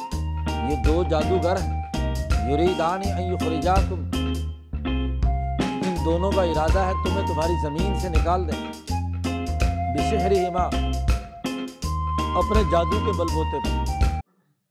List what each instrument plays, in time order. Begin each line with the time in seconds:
Already playing: flute A#5
0.12 fingered electric bass D#2, closed hi-hat
0.47 clean electric guitar A#3 D#4 G4 A#4, flute G5, closed hi-hat
0.70 fingered electric bass D2, closed hi-hat
0.84 fingered electric bass D#2, flute G5, kick, cross-stick, closed hi-hat
1.05 muted clean electric guitar stroke
1.19 fingered electric bass F2, clean electric guitar A#3 D#4 G4 A#4, flute F5, cross-stick, closed hi-hat
1.42 closed hi-hat
1.57 fingered electric bass D#2, flute G5, closed hi-hat
1.94 fingered electric bass C2, clean electric guitar A#3 D#4 G4 A#4, flute D#5, closed hi-hat
2.15 fingered electric bass D2, muted clean electric guitar stroke, closed hi-hat
2.30 fingered electric bass D#2, flute F5, kick, cross-stick, closed hi-hat
2.66 clean electric guitar A#3 D#4 G4 A#4, flute G5, open hi-hat
2.89 flute G5, closed hi-hat
3.03 fingered electric bass F2, flute F5, closed hi-hat
3.40 clean electric guitar C4 F4 G#4 C5, closed hi-hat
3.62 fingered electric bass D#2, closed hi-hat
3.76 fingered electric bass F2, kick, cross-stick, closed hi-hat
4.13 fingered electric bass D#2, clean electric guitar C4 F4 G#4 C5, closed hi-hat
4.35 muted clean electric guitar stroke, closed hi-hat
4.73 fingered electric bass D2
4.85 fingered electric bass C2, clean electric guitar C4 F4 G#4 C5
5.23 fingered electric bass C2, flute F5, kick
5.59 clean electric guitar C4 F4 G#4 C5, flute G#5, snare
5.81 snare
5.96 fingered electric bass D#2, flute A#5, closed hi-hat
6.31 clean electric guitar A#3 D#4 G4 A#4, flute A#5, closed hi-hat
6.54 fingered electric bass D2, closed hi-hat
6.68 fingered electric bass D#2, kick, cross-stick, closed hi-hat
6.72 flute C6
6.91 muted clean electric guitar stroke
7.05 fingered electric bass F2, clean electric guitar A#3 D#4 G4 A#4, closed hi-hat
7.09 flute A#5
7.27 closed hi-hat
7.42 fingered electric bass D#2, closed hi-hat
7.78 fingered electric bass C2, clean electric guitar A#3 D#4 G4 A#4, closed hi-hat
7.83 flute G5
8.00 fingered electric bass D2, closed hi-hat
8.15 fingered electric bass D#2, kick, cross-stick, closed hi-hat
8.51 clean electric guitar A#3 D#4 G4 A#4, closed hi-hat
8.73 closed hi-hat
8.88 fingered electric bass F2, flute G#5, closed hi-hat
9.24 clean electric guitar C4 F4 G#4 C5, flute F5, closed hi-hat
9.47 fingered electric bass D#2, closed hi-hat
9.60 fingered electric bass F2, kick, cross-stick, closed hi-hat
9.98 fingered electric bass D#2, clean electric guitar C4 F4 G#4 C5, closed hi-hat
10.20 muted clean electric guitar stroke, closed hi-hat
10.35 closed hi-hat
10.58 fingered electric bass D2, muted clean electric guitar stroke
10.72 fingered electric bass C2, clean electric guitar C4 F4 G#4 C5, cross-stick, closed hi-hat
10.93 closed hi-hat
11.08 kick, cross-stick, closed hi-hat
11.44 clean electric guitar C4 F4 G#4 C5, closed hi-hat
11.68 closed hi-hat
11.82 fingered electric bass D#2, flute C6, closed hi-hat
12.18 clean electric guitar A#3 D#4 G4 A#4, closed hi-hat
12.41 fingered electric bass D2, closed hi-hat
12.55 fingered electric bass D#2, kick, cross-stick, closed hi-hat
12.77 muted clean electric guitar stroke
12.91 fingered electric bass F2, clean electric guitar A#3 D#4 G4 A#4, cross-stick, closed hi-hat
13.13 closed hi-hat
13.28 fingered electric bass D#2, flute A#5, closed hi-hat
13.64 fingered electric bass C2, clean electric guitar A#3 D#4 G4 A#4, closed hi-hat
13.86 fingered electric bass D2, flute G5, muted clean electric guitar stroke, closed hi-hat
14.01 fingered electric bass D#2, kick, cross-stick, closed hi-hat